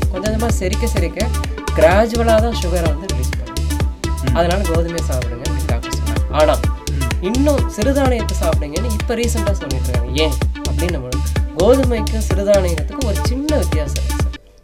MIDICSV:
0, 0, Header, 1, 4, 480
1, 0, Start_track
1, 0, Tempo, 472441
1, 22, Time_signature, 4, 2, 24, 8
1, 14592, End_track
2, 0, Start_track
2, 0, Title_t, "Synth arpeggio sound"
2, 0, Program_c, 0, 84
2, 163, Note_on_c, 0, 62, 79
2, 198, Note_off_c, 0, 62, 0
2, 403, Note_on_c, 0, 62, 78
2, 455, Note_off_c, 0, 62, 0
2, 742, Note_on_c, 0, 62, 80
2, 791, Note_off_c, 0, 62, 0
2, 982, Note_on_c, 0, 62, 79
2, 1056, Note_off_c, 0, 62, 0
2, 1221, Note_on_c, 0, 57, 78
2, 1251, Note_off_c, 0, 57, 0
2, 1362, Note_on_c, 0, 62, 74
2, 1397, Note_off_c, 0, 62, 0
2, 1461, Note_on_c, 0, 74, 82
2, 1491, Note_off_c, 0, 74, 0
2, 1602, Note_on_c, 0, 62, 80
2, 1655, Note_off_c, 0, 62, 0
2, 1702, Note_on_c, 0, 62, 102
2, 1732, Note_off_c, 0, 62, 0
2, 1842, Note_on_c, 0, 62, 108
2, 1877, Note_off_c, 0, 62, 0
2, 1941, Note_on_c, 0, 62, 84
2, 2015, Note_off_c, 0, 62, 0
2, 2321, Note_on_c, 0, 64, 109
2, 2357, Note_off_c, 0, 64, 0
2, 2560, Note_on_c, 0, 62, 78
2, 2614, Note_off_c, 0, 62, 0
2, 2900, Note_on_c, 0, 64, 102
2, 2950, Note_off_c, 0, 64, 0
2, 3140, Note_on_c, 0, 62, 79
2, 3215, Note_off_c, 0, 62, 0
2, 3519, Note_on_c, 0, 64, 99
2, 3556, Note_off_c, 0, 64, 0
2, 3760, Note_on_c, 0, 62, 79
2, 3814, Note_off_c, 0, 62, 0
2, 4101, Note_on_c, 0, 64, 104
2, 4151, Note_off_c, 0, 64, 0
2, 4342, Note_on_c, 0, 62, 79
2, 4415, Note_off_c, 0, 62, 0
2, 4720, Note_on_c, 0, 64, 101
2, 4756, Note_off_c, 0, 64, 0
2, 4961, Note_on_c, 0, 62, 78
2, 5014, Note_off_c, 0, 62, 0
2, 5301, Note_on_c, 0, 64, 110
2, 5351, Note_off_c, 0, 64, 0
2, 5542, Note_on_c, 0, 62, 75
2, 5616, Note_off_c, 0, 62, 0
2, 5921, Note_on_c, 0, 64, 102
2, 5957, Note_off_c, 0, 64, 0
2, 6162, Note_on_c, 0, 62, 80
2, 6215, Note_off_c, 0, 62, 0
2, 6501, Note_on_c, 0, 64, 105
2, 6551, Note_off_c, 0, 64, 0
2, 6743, Note_on_c, 0, 62, 85
2, 6816, Note_off_c, 0, 62, 0
2, 7122, Note_on_c, 0, 64, 100
2, 7157, Note_off_c, 0, 64, 0
2, 7361, Note_on_c, 0, 62, 79
2, 7415, Note_off_c, 0, 62, 0
2, 7702, Note_on_c, 0, 64, 108
2, 7751, Note_off_c, 0, 64, 0
2, 7943, Note_on_c, 0, 62, 78
2, 8016, Note_off_c, 0, 62, 0
2, 8322, Note_on_c, 0, 64, 102
2, 8357, Note_off_c, 0, 64, 0
2, 8562, Note_on_c, 0, 62, 78
2, 8615, Note_off_c, 0, 62, 0
2, 8902, Note_on_c, 0, 64, 101
2, 8951, Note_off_c, 0, 64, 0
2, 9141, Note_on_c, 0, 62, 85
2, 9215, Note_off_c, 0, 62, 0
2, 9521, Note_on_c, 0, 64, 106
2, 9557, Note_off_c, 0, 64, 0
2, 9761, Note_on_c, 0, 62, 79
2, 9814, Note_off_c, 0, 62, 0
2, 10101, Note_on_c, 0, 62, 81
2, 10175, Note_off_c, 0, 62, 0
2, 10343, Note_on_c, 0, 62, 77
2, 10416, Note_off_c, 0, 62, 0
2, 10721, Note_on_c, 0, 62, 81
2, 10774, Note_off_c, 0, 62, 0
2, 10960, Note_on_c, 0, 62, 79
2, 11014, Note_off_c, 0, 62, 0
2, 11300, Note_on_c, 0, 62, 73
2, 11375, Note_off_c, 0, 62, 0
2, 11540, Note_on_c, 0, 62, 90
2, 11615, Note_off_c, 0, 62, 0
2, 11920, Note_on_c, 0, 62, 82
2, 11974, Note_off_c, 0, 62, 0
2, 12161, Note_on_c, 0, 62, 82
2, 12215, Note_off_c, 0, 62, 0
2, 12502, Note_on_c, 0, 62, 82
2, 12575, Note_off_c, 0, 62, 0
2, 12742, Note_on_c, 0, 62, 72
2, 12816, Note_off_c, 0, 62, 0
2, 13122, Note_on_c, 0, 62, 77
2, 13175, Note_off_c, 0, 62, 0
2, 13364, Note_on_c, 0, 62, 80
2, 13416, Note_off_c, 0, 62, 0
2, 13704, Note_on_c, 0, 62, 78
2, 13777, Note_off_c, 0, 62, 0
2, 13943, Note_on_c, 0, 62, 76
2, 14016, Note_off_c, 0, 62, 0
2, 14321, Note_on_c, 0, 62, 80
2, 14374, Note_off_c, 0, 62, 0
2, 14592, End_track
3, 0, Start_track
3, 0, Title_t, "FM bass"
3, 0, Program_c, 1, 39
3, 262, Note_on_c, 1, 38, 100
3, 472, Note_off_c, 1, 38, 0
3, 642, Note_on_c, 1, 38, 94
3, 743, Note_on_c, 1, 36, 105
3, 758, Note_off_c, 1, 38, 0
3, 952, Note_off_c, 1, 36, 0
3, 1223, Note_on_c, 1, 38, 106
3, 1432, Note_off_c, 1, 38, 0
3, 1703, Note_on_c, 1, 38, 90
3, 1912, Note_off_c, 1, 38, 0
3, 2182, Note_on_c, 1, 38, 105
3, 2392, Note_off_c, 1, 38, 0
3, 2562, Note_on_c, 1, 38, 101
3, 2662, Note_on_c, 1, 36, 101
3, 2677, Note_off_c, 1, 38, 0
3, 2872, Note_off_c, 1, 36, 0
3, 3142, Note_on_c, 1, 38, 102
3, 3352, Note_off_c, 1, 38, 0
3, 3622, Note_on_c, 1, 38, 94
3, 3832, Note_off_c, 1, 38, 0
3, 4102, Note_on_c, 1, 38, 103
3, 4312, Note_off_c, 1, 38, 0
3, 4481, Note_on_c, 1, 38, 100
3, 4582, Note_on_c, 1, 36, 100
3, 4597, Note_off_c, 1, 38, 0
3, 4791, Note_off_c, 1, 36, 0
3, 5061, Note_on_c, 1, 38, 99
3, 5271, Note_off_c, 1, 38, 0
3, 5541, Note_on_c, 1, 38, 93
3, 5751, Note_off_c, 1, 38, 0
3, 6020, Note_on_c, 1, 38, 106
3, 6231, Note_off_c, 1, 38, 0
3, 6401, Note_on_c, 1, 38, 103
3, 6501, Note_on_c, 1, 36, 105
3, 6516, Note_off_c, 1, 38, 0
3, 6711, Note_off_c, 1, 36, 0
3, 6982, Note_on_c, 1, 38, 97
3, 7192, Note_off_c, 1, 38, 0
3, 7463, Note_on_c, 1, 38, 99
3, 7672, Note_off_c, 1, 38, 0
3, 7943, Note_on_c, 1, 38, 106
3, 8152, Note_off_c, 1, 38, 0
3, 8322, Note_on_c, 1, 38, 98
3, 8422, Note_on_c, 1, 36, 102
3, 8438, Note_off_c, 1, 38, 0
3, 8632, Note_off_c, 1, 36, 0
3, 8903, Note_on_c, 1, 38, 103
3, 9112, Note_off_c, 1, 38, 0
3, 9382, Note_on_c, 1, 38, 90
3, 9592, Note_off_c, 1, 38, 0
3, 9862, Note_on_c, 1, 38, 106
3, 10072, Note_off_c, 1, 38, 0
3, 10242, Note_on_c, 1, 38, 100
3, 10342, Note_on_c, 1, 36, 101
3, 10357, Note_off_c, 1, 38, 0
3, 10551, Note_off_c, 1, 36, 0
3, 10822, Note_on_c, 1, 38, 105
3, 11032, Note_off_c, 1, 38, 0
3, 11302, Note_on_c, 1, 38, 95
3, 11512, Note_off_c, 1, 38, 0
3, 11782, Note_on_c, 1, 38, 103
3, 11992, Note_off_c, 1, 38, 0
3, 12162, Note_on_c, 1, 38, 99
3, 12262, Note_on_c, 1, 36, 103
3, 12277, Note_off_c, 1, 38, 0
3, 12472, Note_off_c, 1, 36, 0
3, 12742, Note_on_c, 1, 38, 98
3, 12952, Note_off_c, 1, 38, 0
3, 13223, Note_on_c, 1, 38, 100
3, 13432, Note_off_c, 1, 38, 0
3, 13704, Note_on_c, 1, 38, 106
3, 13913, Note_off_c, 1, 38, 0
3, 14083, Note_on_c, 1, 38, 98
3, 14184, Note_on_c, 1, 36, 97
3, 14200, Note_off_c, 1, 38, 0
3, 14393, Note_off_c, 1, 36, 0
3, 14592, End_track
4, 0, Start_track
4, 0, Title_t, "Drums"
4, 21, Note_on_c, 9, 69, 46
4, 22, Note_on_c, 9, 36, 125
4, 123, Note_off_c, 9, 69, 0
4, 124, Note_off_c, 9, 36, 0
4, 261, Note_on_c, 9, 42, 88
4, 261, Note_on_c, 9, 51, 90
4, 262, Note_on_c, 9, 36, 60
4, 363, Note_off_c, 9, 36, 0
4, 363, Note_off_c, 9, 42, 0
4, 363, Note_off_c, 9, 51, 0
4, 402, Note_on_c, 9, 69, 54
4, 502, Note_on_c, 9, 36, 118
4, 503, Note_off_c, 9, 69, 0
4, 503, Note_on_c, 9, 69, 46
4, 603, Note_off_c, 9, 36, 0
4, 604, Note_off_c, 9, 69, 0
4, 742, Note_on_c, 9, 42, 90
4, 742, Note_on_c, 9, 51, 90
4, 843, Note_off_c, 9, 42, 0
4, 843, Note_off_c, 9, 51, 0
4, 882, Note_on_c, 9, 69, 54
4, 982, Note_off_c, 9, 69, 0
4, 982, Note_on_c, 9, 36, 118
4, 982, Note_on_c, 9, 69, 45
4, 1083, Note_off_c, 9, 36, 0
4, 1083, Note_off_c, 9, 69, 0
4, 1222, Note_on_c, 9, 42, 92
4, 1222, Note_on_c, 9, 51, 94
4, 1324, Note_off_c, 9, 42, 0
4, 1324, Note_off_c, 9, 51, 0
4, 1361, Note_on_c, 9, 69, 57
4, 1462, Note_off_c, 9, 69, 0
4, 1462, Note_on_c, 9, 26, 105
4, 1462, Note_on_c, 9, 36, 112
4, 1462, Note_on_c, 9, 69, 43
4, 1563, Note_off_c, 9, 36, 0
4, 1564, Note_off_c, 9, 26, 0
4, 1564, Note_off_c, 9, 69, 0
4, 1602, Note_on_c, 9, 37, 51
4, 1703, Note_off_c, 9, 37, 0
4, 1703, Note_on_c, 9, 37, 78
4, 1703, Note_on_c, 9, 42, 96
4, 1703, Note_on_c, 9, 51, 89
4, 1804, Note_off_c, 9, 37, 0
4, 1804, Note_off_c, 9, 42, 0
4, 1804, Note_off_c, 9, 51, 0
4, 1842, Note_on_c, 9, 37, 76
4, 1842, Note_on_c, 9, 69, 54
4, 1941, Note_on_c, 9, 36, 121
4, 1942, Note_off_c, 9, 69, 0
4, 1942, Note_on_c, 9, 69, 44
4, 1943, Note_off_c, 9, 37, 0
4, 2043, Note_off_c, 9, 36, 0
4, 2044, Note_off_c, 9, 69, 0
4, 2183, Note_on_c, 9, 42, 98
4, 2183, Note_on_c, 9, 51, 85
4, 2284, Note_off_c, 9, 42, 0
4, 2284, Note_off_c, 9, 51, 0
4, 2322, Note_on_c, 9, 69, 57
4, 2421, Note_on_c, 9, 36, 122
4, 2423, Note_off_c, 9, 69, 0
4, 2423, Note_on_c, 9, 69, 44
4, 2523, Note_off_c, 9, 36, 0
4, 2525, Note_off_c, 9, 69, 0
4, 2663, Note_on_c, 9, 42, 94
4, 2663, Note_on_c, 9, 51, 88
4, 2764, Note_off_c, 9, 42, 0
4, 2764, Note_off_c, 9, 51, 0
4, 2803, Note_on_c, 9, 69, 55
4, 2902, Note_on_c, 9, 36, 120
4, 2904, Note_off_c, 9, 69, 0
4, 2904, Note_on_c, 9, 69, 47
4, 3003, Note_off_c, 9, 36, 0
4, 3006, Note_off_c, 9, 69, 0
4, 3143, Note_on_c, 9, 42, 97
4, 3143, Note_on_c, 9, 51, 84
4, 3245, Note_off_c, 9, 42, 0
4, 3245, Note_off_c, 9, 51, 0
4, 3283, Note_on_c, 9, 69, 54
4, 3382, Note_on_c, 9, 36, 119
4, 3383, Note_off_c, 9, 69, 0
4, 3383, Note_on_c, 9, 26, 106
4, 3383, Note_on_c, 9, 69, 43
4, 3483, Note_off_c, 9, 36, 0
4, 3485, Note_off_c, 9, 26, 0
4, 3485, Note_off_c, 9, 69, 0
4, 3623, Note_on_c, 9, 42, 95
4, 3623, Note_on_c, 9, 51, 91
4, 3725, Note_off_c, 9, 42, 0
4, 3725, Note_off_c, 9, 51, 0
4, 3763, Note_on_c, 9, 69, 53
4, 3862, Note_on_c, 9, 36, 127
4, 3863, Note_off_c, 9, 69, 0
4, 3863, Note_on_c, 9, 69, 42
4, 3963, Note_off_c, 9, 36, 0
4, 3964, Note_off_c, 9, 69, 0
4, 4102, Note_on_c, 9, 36, 67
4, 4103, Note_on_c, 9, 42, 95
4, 4103, Note_on_c, 9, 51, 83
4, 4203, Note_off_c, 9, 36, 0
4, 4204, Note_off_c, 9, 42, 0
4, 4204, Note_off_c, 9, 51, 0
4, 4243, Note_on_c, 9, 69, 52
4, 4342, Note_on_c, 9, 36, 123
4, 4343, Note_off_c, 9, 69, 0
4, 4343, Note_on_c, 9, 69, 43
4, 4443, Note_off_c, 9, 36, 0
4, 4445, Note_off_c, 9, 69, 0
4, 4582, Note_on_c, 9, 42, 100
4, 4582, Note_on_c, 9, 51, 84
4, 4684, Note_off_c, 9, 42, 0
4, 4684, Note_off_c, 9, 51, 0
4, 4721, Note_on_c, 9, 69, 52
4, 4822, Note_off_c, 9, 69, 0
4, 4822, Note_on_c, 9, 36, 124
4, 4822, Note_on_c, 9, 69, 44
4, 4923, Note_off_c, 9, 36, 0
4, 4924, Note_off_c, 9, 69, 0
4, 5062, Note_on_c, 9, 42, 97
4, 5062, Note_on_c, 9, 51, 82
4, 5164, Note_off_c, 9, 42, 0
4, 5164, Note_off_c, 9, 51, 0
4, 5202, Note_on_c, 9, 69, 54
4, 5302, Note_on_c, 9, 36, 125
4, 5303, Note_on_c, 9, 26, 109
4, 5304, Note_off_c, 9, 69, 0
4, 5403, Note_off_c, 9, 36, 0
4, 5404, Note_off_c, 9, 26, 0
4, 5541, Note_on_c, 9, 42, 98
4, 5541, Note_on_c, 9, 51, 85
4, 5643, Note_off_c, 9, 42, 0
4, 5643, Note_off_c, 9, 51, 0
4, 5682, Note_on_c, 9, 69, 51
4, 5782, Note_off_c, 9, 69, 0
4, 5782, Note_on_c, 9, 36, 127
4, 5782, Note_on_c, 9, 69, 42
4, 5883, Note_off_c, 9, 36, 0
4, 5884, Note_off_c, 9, 69, 0
4, 6024, Note_on_c, 9, 42, 96
4, 6024, Note_on_c, 9, 51, 83
4, 6125, Note_off_c, 9, 42, 0
4, 6125, Note_off_c, 9, 51, 0
4, 6162, Note_on_c, 9, 69, 52
4, 6262, Note_on_c, 9, 36, 127
4, 6264, Note_off_c, 9, 69, 0
4, 6264, Note_on_c, 9, 69, 42
4, 6364, Note_off_c, 9, 36, 0
4, 6366, Note_off_c, 9, 69, 0
4, 6503, Note_on_c, 9, 42, 103
4, 6503, Note_on_c, 9, 51, 86
4, 6605, Note_off_c, 9, 42, 0
4, 6605, Note_off_c, 9, 51, 0
4, 6642, Note_on_c, 9, 69, 51
4, 6742, Note_off_c, 9, 69, 0
4, 6742, Note_on_c, 9, 36, 127
4, 6742, Note_on_c, 9, 69, 43
4, 6844, Note_off_c, 9, 36, 0
4, 6844, Note_off_c, 9, 69, 0
4, 6983, Note_on_c, 9, 42, 101
4, 6983, Note_on_c, 9, 51, 83
4, 7084, Note_off_c, 9, 42, 0
4, 7084, Note_off_c, 9, 51, 0
4, 7122, Note_on_c, 9, 69, 49
4, 7223, Note_off_c, 9, 69, 0
4, 7223, Note_on_c, 9, 26, 108
4, 7223, Note_on_c, 9, 36, 124
4, 7223, Note_on_c, 9, 69, 42
4, 7324, Note_off_c, 9, 26, 0
4, 7324, Note_off_c, 9, 36, 0
4, 7324, Note_off_c, 9, 69, 0
4, 7463, Note_on_c, 9, 42, 99
4, 7463, Note_on_c, 9, 51, 84
4, 7565, Note_off_c, 9, 42, 0
4, 7565, Note_off_c, 9, 51, 0
4, 7603, Note_on_c, 9, 69, 51
4, 7703, Note_off_c, 9, 69, 0
4, 7703, Note_on_c, 9, 36, 123
4, 7703, Note_on_c, 9, 69, 42
4, 7805, Note_off_c, 9, 36, 0
4, 7805, Note_off_c, 9, 69, 0
4, 7943, Note_on_c, 9, 36, 69
4, 7943, Note_on_c, 9, 42, 102
4, 7943, Note_on_c, 9, 51, 82
4, 8044, Note_off_c, 9, 36, 0
4, 8045, Note_off_c, 9, 42, 0
4, 8045, Note_off_c, 9, 51, 0
4, 8083, Note_on_c, 9, 69, 52
4, 8183, Note_off_c, 9, 69, 0
4, 8183, Note_on_c, 9, 36, 125
4, 8183, Note_on_c, 9, 69, 41
4, 8284, Note_off_c, 9, 36, 0
4, 8285, Note_off_c, 9, 69, 0
4, 8422, Note_on_c, 9, 42, 99
4, 8422, Note_on_c, 9, 51, 82
4, 8524, Note_off_c, 9, 42, 0
4, 8524, Note_off_c, 9, 51, 0
4, 8563, Note_on_c, 9, 69, 51
4, 8663, Note_off_c, 9, 69, 0
4, 8663, Note_on_c, 9, 36, 127
4, 8663, Note_on_c, 9, 69, 40
4, 8764, Note_off_c, 9, 36, 0
4, 8765, Note_off_c, 9, 69, 0
4, 8903, Note_on_c, 9, 42, 93
4, 8903, Note_on_c, 9, 51, 83
4, 9005, Note_off_c, 9, 42, 0
4, 9005, Note_off_c, 9, 51, 0
4, 9043, Note_on_c, 9, 69, 52
4, 9143, Note_on_c, 9, 26, 108
4, 9143, Note_on_c, 9, 36, 125
4, 9144, Note_off_c, 9, 69, 0
4, 9244, Note_off_c, 9, 36, 0
4, 9245, Note_off_c, 9, 26, 0
4, 9382, Note_on_c, 9, 42, 95
4, 9382, Note_on_c, 9, 51, 85
4, 9484, Note_off_c, 9, 42, 0
4, 9484, Note_off_c, 9, 51, 0
4, 9522, Note_on_c, 9, 69, 49
4, 9622, Note_off_c, 9, 69, 0
4, 9622, Note_on_c, 9, 36, 119
4, 9622, Note_on_c, 9, 69, 40
4, 9724, Note_off_c, 9, 36, 0
4, 9724, Note_off_c, 9, 69, 0
4, 9862, Note_on_c, 9, 42, 95
4, 9862, Note_on_c, 9, 51, 86
4, 9964, Note_off_c, 9, 42, 0
4, 9964, Note_off_c, 9, 51, 0
4, 10002, Note_on_c, 9, 69, 52
4, 10102, Note_on_c, 9, 36, 127
4, 10103, Note_off_c, 9, 69, 0
4, 10103, Note_on_c, 9, 69, 42
4, 10204, Note_off_c, 9, 36, 0
4, 10204, Note_off_c, 9, 69, 0
4, 10342, Note_on_c, 9, 42, 99
4, 10342, Note_on_c, 9, 51, 88
4, 10444, Note_off_c, 9, 42, 0
4, 10444, Note_off_c, 9, 51, 0
4, 10482, Note_on_c, 9, 69, 48
4, 10582, Note_on_c, 9, 36, 122
4, 10583, Note_off_c, 9, 69, 0
4, 10583, Note_on_c, 9, 69, 43
4, 10684, Note_off_c, 9, 36, 0
4, 10685, Note_off_c, 9, 69, 0
4, 10822, Note_on_c, 9, 42, 100
4, 10822, Note_on_c, 9, 51, 88
4, 10924, Note_off_c, 9, 42, 0
4, 10924, Note_off_c, 9, 51, 0
4, 10963, Note_on_c, 9, 69, 49
4, 11062, Note_on_c, 9, 36, 122
4, 11063, Note_on_c, 9, 26, 98
4, 11065, Note_off_c, 9, 69, 0
4, 11164, Note_off_c, 9, 26, 0
4, 11164, Note_off_c, 9, 36, 0
4, 11303, Note_on_c, 9, 42, 91
4, 11303, Note_on_c, 9, 51, 83
4, 11404, Note_off_c, 9, 42, 0
4, 11404, Note_off_c, 9, 51, 0
4, 11442, Note_on_c, 9, 69, 51
4, 11542, Note_on_c, 9, 36, 126
4, 11543, Note_off_c, 9, 69, 0
4, 11543, Note_on_c, 9, 69, 42
4, 11644, Note_off_c, 9, 36, 0
4, 11644, Note_off_c, 9, 69, 0
4, 11782, Note_on_c, 9, 36, 59
4, 11782, Note_on_c, 9, 42, 94
4, 11782, Note_on_c, 9, 51, 88
4, 11884, Note_off_c, 9, 36, 0
4, 11884, Note_off_c, 9, 42, 0
4, 11884, Note_off_c, 9, 51, 0
4, 11923, Note_on_c, 9, 69, 54
4, 12022, Note_on_c, 9, 36, 118
4, 12024, Note_off_c, 9, 69, 0
4, 12024, Note_on_c, 9, 69, 41
4, 12124, Note_off_c, 9, 36, 0
4, 12126, Note_off_c, 9, 69, 0
4, 12263, Note_on_c, 9, 42, 91
4, 12263, Note_on_c, 9, 51, 92
4, 12365, Note_off_c, 9, 42, 0
4, 12365, Note_off_c, 9, 51, 0
4, 12404, Note_on_c, 9, 69, 53
4, 12502, Note_on_c, 9, 36, 125
4, 12503, Note_off_c, 9, 69, 0
4, 12503, Note_on_c, 9, 69, 42
4, 12604, Note_off_c, 9, 36, 0
4, 12604, Note_off_c, 9, 69, 0
4, 12741, Note_on_c, 9, 42, 93
4, 12741, Note_on_c, 9, 51, 93
4, 12843, Note_off_c, 9, 42, 0
4, 12843, Note_off_c, 9, 51, 0
4, 12882, Note_on_c, 9, 69, 51
4, 12982, Note_on_c, 9, 36, 110
4, 12983, Note_off_c, 9, 69, 0
4, 12983, Note_on_c, 9, 26, 96
4, 12983, Note_on_c, 9, 69, 39
4, 13084, Note_off_c, 9, 36, 0
4, 13085, Note_off_c, 9, 26, 0
4, 13085, Note_off_c, 9, 69, 0
4, 13223, Note_on_c, 9, 42, 91
4, 13223, Note_on_c, 9, 51, 95
4, 13324, Note_off_c, 9, 42, 0
4, 13324, Note_off_c, 9, 51, 0
4, 13363, Note_on_c, 9, 69, 52
4, 13462, Note_on_c, 9, 36, 117
4, 13463, Note_off_c, 9, 69, 0
4, 13463, Note_on_c, 9, 69, 44
4, 13564, Note_off_c, 9, 36, 0
4, 13565, Note_off_c, 9, 69, 0
4, 13703, Note_on_c, 9, 42, 90
4, 13703, Note_on_c, 9, 51, 93
4, 13805, Note_off_c, 9, 42, 0
4, 13805, Note_off_c, 9, 51, 0
4, 13842, Note_on_c, 9, 69, 54
4, 13942, Note_off_c, 9, 69, 0
4, 13942, Note_on_c, 9, 69, 47
4, 13943, Note_on_c, 9, 36, 116
4, 14044, Note_off_c, 9, 36, 0
4, 14044, Note_off_c, 9, 69, 0
4, 14182, Note_on_c, 9, 42, 90
4, 14182, Note_on_c, 9, 51, 92
4, 14284, Note_off_c, 9, 42, 0
4, 14284, Note_off_c, 9, 51, 0
4, 14322, Note_on_c, 9, 69, 55
4, 14423, Note_off_c, 9, 69, 0
4, 14423, Note_on_c, 9, 36, 116
4, 14423, Note_on_c, 9, 69, 44
4, 14524, Note_off_c, 9, 36, 0
4, 14524, Note_off_c, 9, 69, 0
4, 14592, End_track
0, 0, End_of_file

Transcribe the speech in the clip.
கொஞ்சம் கொஞ்சமா செரிக்க செரிக்க கிராஜுவலா தான் சுகரை வந்து ரிலீஸ் பண்ணிக்கும் அதனால கோதுமையை சாப்பிடுங்க அப்படின்னு டாக்டர் சொன்னாங்க. ஆனா இன்னும் சிறுதானியத்தை சாப்பிடுங்கன்னு இப்ப ரீசெண்டா சொல்லிட்டு இருக்காங்க. ஏன்? அப்படின்னு பொழுது கோதுமைக்கும் சிறுதானியத்துக்கும் ஒரு சின்ன வித்தியாசம் இருக்கு சார்